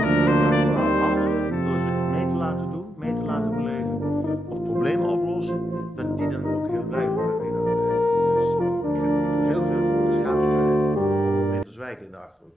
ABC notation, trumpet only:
X:1
M:6/8
L:1/16
Q:3/8=83
K:Bb
V:1 name="Trumpet"
B2 c2 d2 c3 F G2 | A6 z6 | z2 B2 B2 z2 d2 d2 | z2 c2 c2 z2 c2 c2 |
z2 e2 e2 z2 e2 e2 | z2 d2 d2 z2 d2 d2 | d6 d6 | d6 d6 |]